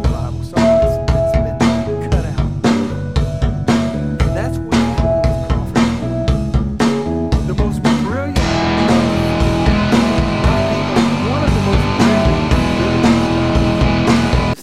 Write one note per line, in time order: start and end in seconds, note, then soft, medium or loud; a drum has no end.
0.00 2.68 E3 medium
0.00 1.34 B3 medium
0.00 1.08 E4 medium
0.00 0.55 E5 medium
0.04 0.44 E1 medium
0.04 kick medium
0.04 open hi-hat soft
0.55 0.76 E1 medium
0.55 2.64 E5 medium
0.55 snare medium
0.55 open hi-hat soft
0.81 1.02 E1 medium
0.81 1.86 G#4 medium
0.81 kick medium
1.08 1.28 E1 medium
1.08 1.60 E4 medium
1.08 kick medium
1.08 open hi-hat soft
1.34 1.54 E1 medium
1.34 3.40 B3 medium
1.34 kick medium
1.60 1.79 E1 medium
1.60 2.68 E4 medium
1.60 snare loud
1.60 open hi-hat soft
1.86 2.12 G#1 medium
1.86 2.12 G#4 medium
2.12 2.32 G1 medium
2.12 3.42 G3 medium
2.12 kick loud
2.12 open hi-hat soft
2.38 2.58 G1 medium
2.38 kick medium
2.64 2.83 G2 medium
2.64 3.94 D5 medium
2.64 snare loud
2.64 open hi-hat medium
2.90 3.09 G1 medium
2.90 3.93 B4 medium
3.16 3.36 G1 loud
3.16 3.67 E4 medium
3.16 kick loud
3.16 open hi-hat soft
3.41 3.62 G1 medium
3.41 5.24 B3 medium
3.41 kick medium
3.67 3.87 G1 medium
3.67 4.97 E4 medium
3.67 snare loud
3.67 open hi-hat medium
3.94 4.13 D2 medium
3.94 4.97 B4 medium
4.20 4.59 E1 medium
4.20 5.50 E3 medium
4.20 kick medium
4.20 open hi-hat soft
4.71 4.91 E1 medium
4.71 6.02 G#4 medium
4.71 snare medium
4.71 open hi-hat soft
4.97 5.18 E1 medium
4.97 6.01 E4 medium
4.97 kick medium
5.24 5.44 E1 medium
5.24 5.76 B3 medium
5.24 kick loud
5.24 open hi-hat soft
5.49 5.70 E1 medium
5.49 6.28 F#3 medium
5.49 kick medium
5.75 5.95 E1 medium
5.75 6.31 B3 medium
5.75 snare loud
5.75 open hi-hat medium
6.02 6.22 B1 medium
6.02 6.28 E4 medium
6.28 6.48 C#2 medium
6.28 7.31 C#3 medium
6.28 kick medium
6.28 open hi-hat soft
6.54 6.74 C#2 medium
6.54 kick medium
6.79 7.00 C#3 medium
6.79 7.32 G#4 medium
6.79 snare loud
6.79 open hi-hat medium
7.05 7.26 E2 medium
7.05 7.32 E4 medium
7.32 7.52 D2 medium
7.32 8.35 D3 medium
7.32 kick medium
7.32 open hi-hat soft
7.57 7.78 D2 medium
7.57 8.34 F#3 medium
7.57 kick medium
7.83 8.03 D2 medium
7.83 8.35 B3 medium
7.83 snare loud
7.83 open hi-hat medium
8.10 8.30 F#2 medium
8.10 8.36 F#4 medium
8.36 8.57 E1 medium
8.36 8.60 E3 medium
8.36 9.67 E3 medium
8.36 8.60 F#3 medium
8.36 9.65 G#3 medium
8.36 8.60 B3 medium
8.36 9.66 B3 medium
8.36 9.65 E4 loud
8.36 kick loud
8.36 crash loud
8.62 8.82 E1 medium
8.62 8.85 E3 medium
8.62 8.86 F#3 medium
8.76 snare soft
8.88 9.09 E1 medium
8.88 9.12 E3 medium
8.88 9.12 F#3 medium
8.88 snare loud
8.88 open hi-hat medium
9.15 9.35 E1 medium
9.15 9.38 E3 medium
9.15 9.38 F#3 medium
9.40 9.60 E1 loud
9.40 9.64 E3 medium
9.40 9.64 F#3 medium
9.40 kick medium
9.40 open hi-hat medium
9.65 9.87 E1 medium
9.65 9.89 E3 medium
9.65 9.90 E3 medium
9.65 9.90 F#3 medium
9.65 9.91 G#3 medium
9.65 9.92 B3 medium
9.65 9.93 E4 medium
9.65 kick medium
9.91 10.12 E1 medium
9.91 10.44 E3 medium
9.91 10.17 E3 medium
9.91 10.17 F#3 medium
9.91 10.42 G#3 medium
9.91 10.17 B3 loud
9.91 10.44 B3 medium
9.91 10.45 E4 medium
9.91 snare loud
9.91 open hi-hat medium
10.18 10.38 G#1 medium
10.18 10.41 E3 medium
10.18 10.42 F#3 medium
10.18 kick medium
10.43 10.64 G1 medium
10.43 11.72 G2 medium
10.43 11.72 D3 medium
10.43 10.68 G3 medium
10.43 11.72 G3 medium
10.43 11.73 B3 medium
10.43 10.69 B3 medium
10.43 11.72 D4 medium
10.43 10.69 E4 loud
10.43 kick loud
10.43 open hi-hat medium
10.69 10.90 G1 medium
10.69 10.93 G3 medium
10.69 10.94 B3 medium
10.96 11.16 G1 medium
10.96 11.19 G3 medium
10.96 11.19 B3 medium
10.96 snare loud
10.96 open hi-hat medium
11.22 11.42 G1 medium
11.22 11.45 G3 medium
11.22 11.45 B3 medium
11.47 11.68 G1 medium
11.47 11.71 G3 medium
11.47 11.71 B3 medium
11.47 kick medium
11.47 open hi-hat medium
11.73 11.94 G1 medium
11.73 11.98 G2 medium
11.73 11.98 D3 medium
11.73 11.97 G3 medium
11.73 11.98 G3 medium
11.73 12.00 B3 medium
11.73 11.97 B3 medium
11.73 11.98 D4 medium
11.73 kick medium
11.99 12.19 G1 medium
11.99 12.49 G2 medium
11.99 12.50 D3 medium
11.99 12.24 G3 medium
11.99 12.50 G3 medium
11.99 12.24 B3 medium
11.99 12.52 B3 medium
11.99 12.51 D4 medium
11.99 12.24 E4 medium
11.99 snare loud
11.99 open hi-hat medium
12.25 12.45 D#2 medium
12.25 12.49 G3 medium
12.25 12.49 B3 medium
12.25 kick medium
12.50 12.71 E1 medium
12.50 13.83 E3 medium
12.50 12.76 E3 medium
12.50 12.76 F#3 medium
12.50 13.82 G#3 loud
12.50 12.76 B3 loud
12.50 13.81 B3 medium
12.50 13.80 E4 loud
12.50 kick medium
12.50 open hi-hat medium
12.77 12.97 E1 medium
12.77 13.00 E3 medium
12.77 13.01 F#3 medium
13.03 13.23 E1 loud
13.03 13.27 F#3 medium
13.03 snare loud
13.03 open hi-hat medium
13.30 13.50 E1 medium
13.30 13.53 E3 medium
13.30 13.53 F#3 medium
13.55 13.75 E1 loud
13.55 13.79 E3 medium
13.55 13.79 F#3 medium
13.55 kick medium
13.55 open hi-hat soft
13.81 14.01 E1 medium
13.81 14.05 E3 medium
13.81 14.06 E3 medium
13.81 14.05 F#3 medium
13.81 14.07 G#3 medium
13.81 14.08 B3 medium
13.81 14.08 E4 loud
13.81 kick medium
14.07 14.27 E1 medium
14.07 14.54 E3 medium
14.07 14.31 E3 medium
14.07 14.32 F#3 medium
14.07 14.54 G#3 medium
14.07 14.32 B3 loud
14.07 14.54 B3 loud
14.07 14.54 E4 medium
14.07 snare loud
14.07 open hi-hat medium
14.33 14.53 E1 medium
14.33 14.54 E3 medium
14.33 14.54 F#3 medium
14.33 kick medium